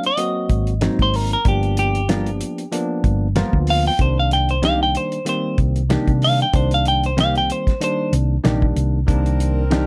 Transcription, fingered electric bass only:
0.49 G#1
0.99 G#1
1.45 G1
3.04 G1
3.53 D2
3.99 C2
5.58 C2
6.07 C3
6.53 C2
8.13 C2
8.45 A#1
8.76 C2
9.08 C2

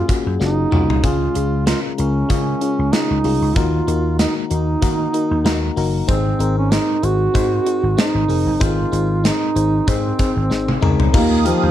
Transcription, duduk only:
Already playing: F4
0.41 D#4
1.04 F4
1.67 F4
1.98 C#4
2.93 D#4
3.56 F4
4.20 D#4
4.51 D#4
6.09 C4
6.58 C#4
6.73 D#4
7.05 F#4
8.00 D#4
8.62 F4
9.26 D#4
9.89 C4
11.15 A#3
11.46 F3

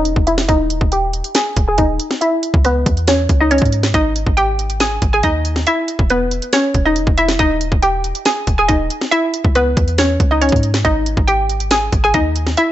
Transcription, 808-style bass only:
Already playing: E1
0.16 E1
0.49 D#1
0.81 D#1
1.57 D#1
1.78 D#1
2.54 C#2
2.86 E2
3.29 C#2
3.62 G#2
3.94 G#1
4.27 G#1
5.02 G#1
5.24 D#2
5.99 E1
6.75 E1
7.07 E1
7.39 D#1
7.72 D#1
8.47 D#1
8.69 D#1
9.45 C#2
9.77 E2
10.20 C#2
10.52 G#2
10.85 G#1
11.17 G#1
11.93 G#1
12.14 D#2

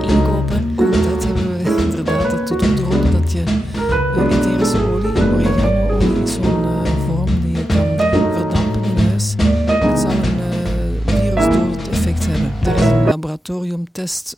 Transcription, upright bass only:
0.08 C#2
0.50 D#2
0.93 E2
1.07 D#2
1.21 B1
1.35 F#2
1.78 E2
2.20 D#2
2.62 C#2
3.04 E2
3.47 D2
3.61 B1
3.75 G#1
3.89 C#2
4.32 B1
4.73 G#1
5.15 F#1
5.58 G#1
6.00 A1
6.43 B1
6.85 C#2
7.28 D#2
7.70 F2
8.12 F#2
8.54 A2
8.97 G#2
9.40 D#2
9.81 C#2
10.23 B1
10.65 A1
11.08 G#1
11.50 F#1
11.92 E1
12.35 G#1
12.77 A#1

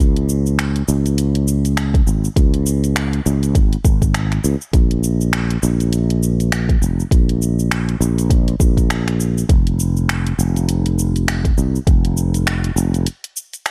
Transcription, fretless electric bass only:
0.00 C#2
0.88 C#2
2.07 G#1
2.36 C#2
3.26 C#2
3.55 G#1
3.85 G#1
4.44 C#2
4.73 A#1
5.63 A#1
6.82 F1
7.11 A#1
8.01 A#1
8.60 A#1
9.49 F1
10.39 F1
11.58 C2
11.87 F1
12.76 F1

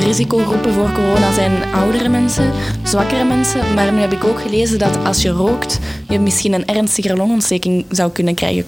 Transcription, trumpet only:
0.38 E4
0.53 D4
0.84 F#4
1.15 A4
1.46 G4
1.76 F#4
1.97 E4
2.07 D4
2.85 F#4
3.00 E4
3.31 G4
3.61 A4
3.77 G4
3.92 F#4

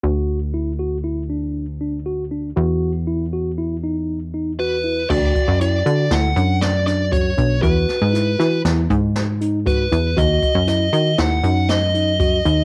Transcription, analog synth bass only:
0.03 D2
2.57 E2
5.10 D2
5.48 F#2
5.86 D3
6.11 D2
6.36 F#2
7.38 B1
7.63 E2
8.02 G#2
8.40 E3
8.65 E2
8.90 G#2
9.92 E2
10.17 D#2
10.55 F#2
10.93 D#3
11.19 D#2
11.43 F#2
12.45 D#2

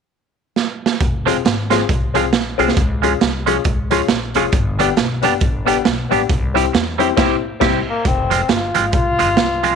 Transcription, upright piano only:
1.26 C4 F4 G#4
1.71 C4 F4 G#4
2.14 C4 F4 G#4
2.58 C4 F4 G#4
3.03 C#4 F4 G#4
3.46 C#4 F4 G#4
3.90 C#4 F4 G#4
4.35 C#4 F4 G#4
4.79 B3 D4 G4
5.22 B3 D4 G4
5.65 B3 D4 G4
6.10 B3 D4 G4
6.54 C4 E4 G4
6.99 C4 E4 G4
7.17 C4 E4 G4
7.60 C4 E4 G4

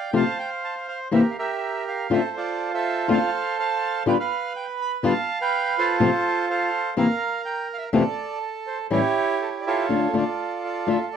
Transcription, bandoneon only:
Already playing: D5 F5 G5
0.15 C5 F5 A5
0.39 G5
0.64 A5
0.88 F5
1.13 G4 A#4 E5
1.31 F5
1.38 G4 A#4 E5
1.88 F5
2.12 A4 C5 E5
2.37 F4 A4 D5
2.74 A4 C5 E5
3.10 A4 C5 F5
3.59 C5 F5 A5
4.08 B4 G5
4.19 B4 F5
4.56 G5
4.81 B5
5.05 F5 A5
5.42 B4 G5
5.78 F4 A4 C5
6.50 A4 C5 F5
6.98 A#4 F5
7.45 G5
7.74 F5
7.78 E5
7.94 A4 D5
8.67 C5
8.92 E4 G4 C#5
9.42 A4
9.59 D5
9.67 F4 A4 C#5
10.16 F4 A4 D5
10.65 D5
10.89 A4 E5
11.13 D5

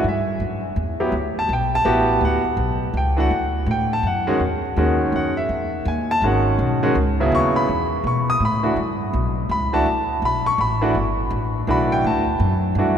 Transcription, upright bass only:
0.04 G2
0.40 F#2
0.76 E2
1.12 D2
1.49 B1
1.85 A1
2.21 D2
2.44 muted upright bass stroke
2.57 B1
2.94 C#2
3.31 D2
3.66 A2
4.03 F#2
4.40 E2
4.76 D#2
5.12 F#2
5.49 E2
5.85 D#2
6.22 G#1
6.59 B1
6.95 C#2
7.32 D#2
7.69 E2
8.04 B2
8.40 A2
8.76 G2
9.13 B1
9.49 C#2
9.86 D2
10.22 B1
10.58 A1
10.95 G1
11.30 A1
11.67 B1
12.04 D2
12.40 F#2
12.75 G2

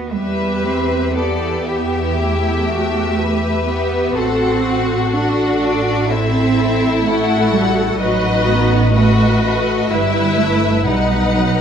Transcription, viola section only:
0.12 G4 B4
1.16 G4
2.18 E4 G4
2.68 F#4
3.19 G4
3.67 G4
4.16 F#4 A4
4.65 A4
5.14 F#4
6.11 A4
7.06 F#4 A4
8.00 F#4 B4
8.95 F#4 B4
9.90 E4 B4
10.87 D#4 B4

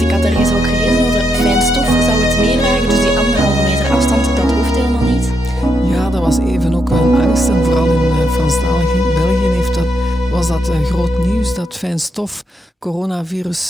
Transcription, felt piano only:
Already playing: D#2 A#3 C#4 F#4
0.36 E2
0.85 G#3 B3 E4
1.38 G#3 B3 E4
1.88 E2
2.38 G#3 B3 E4
2.88 G#3 B3 E4
3.38 C#2
3.90 B3 C#4 E4
4.44 B3 C#4 E4
5.01 B1
5.63 B3 C#4 D#4
6.24 B3 C#4 D#4
6.92 B1
6.98 B2
7.05 B3
7.13 C#4
7.19 D#4
7.26 C#5

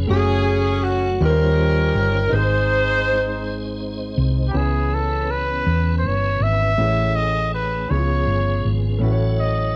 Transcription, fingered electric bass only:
0.10 F#1
1.21 D#2
1.95 G1
2.32 G#1
4.18 C2
4.54 C#2
5.67 E2
6.04 G1
6.40 G#1
6.78 A1
7.91 C#2
8.27 G1
8.65 G#1
9.01 A1

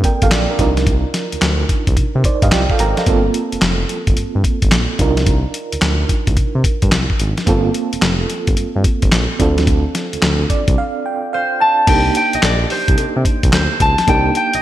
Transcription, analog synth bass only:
0.22 G1
0.32 A#1
0.59 C2
1.33 D2
1.42 D2
1.87 C2
1.97 C3
2.15 C3
2.42 G2
2.52 C2
2.80 G#1
3.07 G1
3.53 F1
3.62 F1
4.08 G1
4.17 G2
4.35 G2
4.63 G1
4.72 A#1
4.99 C2
5.73 D2
5.82 D2
6.28 C2
6.37 C3
6.55 C3
6.83 G2
6.92 C2
7.20 G#1
7.47 G1
7.93 F1
8.02 F1
8.48 G1
8.57 G2
8.76 G2
9.03 G1
9.12 A#1
9.40 D2
10.13 D2
10.23 D2
10.68 C2
11.88 C2
12.34 A#1
12.43 A#1
12.88 C2
12.98 C3
13.16 C3
13.44 C2
13.53 D2
13.81 C#2
14.08 C2
14.54 A#1

